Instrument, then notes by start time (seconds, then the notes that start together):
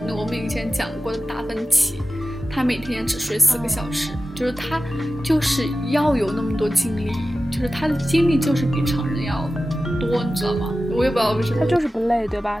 marimba
0.03 A#2
0.18 A3
0.34 D4
0.49 D5
0.64 C5
0.78 D5
0.93 D4
1.08 A4
1.23 D4
1.38 A4
1.52 D5
1.68 D4
1.81 G2
2.10 E4
2.40 D3
2.67 A#3
2.96 E4
3.24 D3
3.52 D#3
3.80 D4
4.07 G3
4.36 D4
4.64 A#2
4.91 C4 D4
5.19 A#2
5.46 C#4
5.73 F3
6.00 G3
6.28 C#4
6.55 F3
6.82 F#2
7.09 A#3
7.36 C#3
7.63 F3
7.90 C#3
8.18 F3 D#4
8.46 C3
8.73 D4
9.01 C4
9.28 E3
9.56 D#3
9.85 G3 F4
10.13 F#3
10.41 G#4
10.70 F#4
10.98 A#3
11.26 A2
11.54 C#4 B4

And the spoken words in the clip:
我们以前讲过的达芬奇。他每天只睡四个小时，就是他就是要有那么多精力，就是他的精力就是比常人要多，你知道吗？我也不知道为什么。他就是不累，对吧？